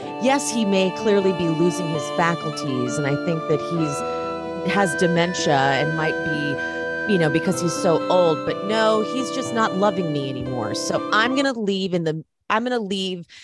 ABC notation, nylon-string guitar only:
X:1
M:4/4
L:1/16
Q:1/4=63
K:Ddor
V:1 name="Nylon-string guitar"
D, D A, D A, F D F D, D A, D A, F D F | E,, B, G, B, E, E B, E E,, B, G, B, E, E B, E | C, D G, D E, E D E C, D G, D E, E D E |]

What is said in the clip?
Yes, he may clearly be losing his faculties. And I think that he's has dementia and might be you know, because he's so old. But no, he's just not loving me anymore. So I'm going to leave in the, I'm going to leave.